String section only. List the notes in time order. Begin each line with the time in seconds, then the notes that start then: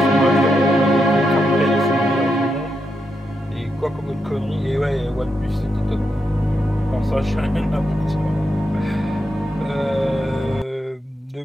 Already playing: G#2 D#3 G#3 C#4 F4
2.51 C#3
3.45 F#3
4.24 B3
5.68 D#4
8.53 A#3